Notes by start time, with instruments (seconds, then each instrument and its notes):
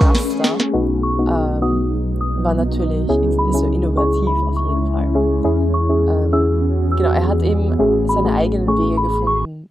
Already playing: ambient pad A3 C#4 G#4
0.01 kick, high timbale, maracas
0.15 snare, closed hi-hat, maracas
0.30 maracas
0.44 snare, maracas
0.60 snare, maracas
0.73 sub bass B1, ambient pad F#3 B3 D#4, synth pluck B3 D#4 F#4
1.03 synth bell C#6
1.19 synth pluck B3 D#4 F#4
1.62 synth pluck B3 D#4 F#4, synth bell D#6
2.21 synth bell D#6
3.09 sub bass C#2, ambient pad G#3 C#4 E4, synth pluck C#4 E4 G#4
3.38 synth bell B5
3.54 synth pluck C#4 E4 G#4
3.97 synth pluck C#4 E4 G#4, synth bell C#6
4.27 synth bell B5
4.56 synth bell C#6
5.15 synth pluck C#4 E4 G#4
5.44 sub bass E2, ambient pad E3 B3 F#4 G#4, synth pluck C#4 E4 G#4
5.74 synth bell C#6
5.89 synth pluck C#4 E4 G#4
6.32 synth pluck C#4 E4 G#4, synth bell E6
6.92 synth bell E6
7.79 sub bass A1, synth pluck A3 C#4 G#4, ambient pad A3 G#4
8.09 synth bell B5
8.24 synth pluck A3 C#4 G#4
8.67 synth pluck A3 C#4 G#4, synth bell C#6
8.97 synth bell B5
9.27 synth bell C#6